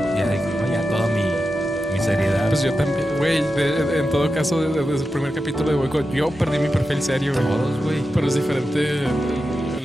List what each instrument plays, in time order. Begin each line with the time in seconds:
Already playing: grand piano B1 D4 E4 F#4, clarinet E5
0.04 grand piano F#4
0.23 grand piano G1, clarinet D5
0.45 grand piano E4
0.68 grand piano E3
0.89 grand piano F#3
1.11 grand piano E4
1.33 grand piano B4
1.54 grand piano E4
1.76 grand piano B4
1.98 grand piano A1, clarinet D5
2.20 grand piano E4
2.43 grand piano E3
2.65 grand piano F#3
2.85 grand piano E4, clarinet C#5
3.10 grand piano A4
3.33 grand piano E4
3.55 grand piano A4
3.77 grand piano E2
3.99 grand piano E4
4.21 grand piano E3
4.42 grand piano F#3
4.65 grand piano E4
4.88 grand piano A4
5.11 grand piano E4
5.33 grand piano A4
5.54 grand piano D2 D4 F#4 A4
6.01 grand piano F#3 D4 F#4
6.47 grand piano F#3 D4 F#4 A4 D5
6.93 grand piano F#3 D4 F#4
7.36 grand piano A2 D4 F#4 B4
7.81 grand piano F#3 D4 F#4
8.22 grand piano F#3 D4 F#4 A4
8.64 grand piano F#3 D4 F#4
9.05 grand piano D2 B3 D4 F#4
9.48 grand piano G3 B3 E4